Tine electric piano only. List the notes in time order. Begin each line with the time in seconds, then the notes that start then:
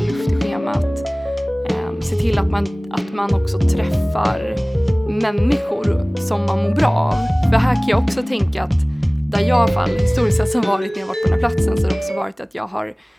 0.00 G#4
0.09 G#3 B3 C#4
0.19 A4
0.41 C#5
0.63 D5
0.84 C#5
1.05 E5
1.25 C#5
1.48 B4
1.69 A4
2.12 G#4
2.32 G3 D4 F#4 A4
3.29 A#4
3.60 G3 C#4 F4
3.79 C5
3.92 D#5
4.24 C#5
4.43 C5
4.75 A#4
4.88 A4
5.06 G#4
5.39 B4
5.52 C#5
5.69 D5
5.83 F#3 B3 E4
6.15 B4
6.34 C#5
6.66 D5
7.11 F#5
7.43 G#3 C4 D4 F5
7.74 G#5
11.57 G#3 B3 C#4 E4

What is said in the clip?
luft i schemat, um, se till att man, att man också träffar människor som man mår bra av. För här kan jag också tänka att där jag i alla fall historiskt sett har varit när jag varit på den här platsen så har det också varit att jag har